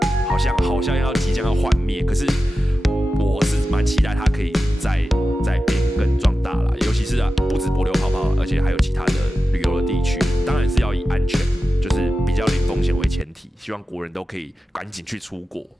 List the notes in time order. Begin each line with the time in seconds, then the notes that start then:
Already playing: C#4 F#4 A#4
0.02 F#1 G#5, snare
0.30 F#1 A#5
0.58 F1 C4 F4 A4, kick
0.87 F1
1.15 F1, snare
1.43 F#1
1.72 F1, kick
2.00 F1
2.28 F1, snare
2.57 F#1
2.85 G#1 C4 D#4 G#4, kick
3.13 G#1
3.42 G#1, snare
3.70 A#1
3.98 G#1, kick
4.26 G#1, kick
4.55 G#1, snare
4.83 G#1
5.11 A#1 C#4 F4 A#4, kick
5.40 A#1
5.68 A#1, snare
5.96 C2
6.25 A#1, kick
6.53 A#1
6.81 A#1, snare
7.09 F1
7.38 F#1 C#4 F#4 A#4, kick
7.66 F#1
7.94 F#1, snare
8.22 G#1
8.51 F#1
8.79 F#1, kick
9.07 F#1, snare
9.36 F#1
9.64 F1 C4 F4 A4, kick
9.92 F1
10.21 F1, snare
10.49 F#1
10.77 F1, kick
11.06 F1
11.34 F1, snare
11.62 F#1
11.90 F1 C4 F4 A4, kick
12.19 F1
12.47 F1, snare
12.75 F#1
13.04 F1, kick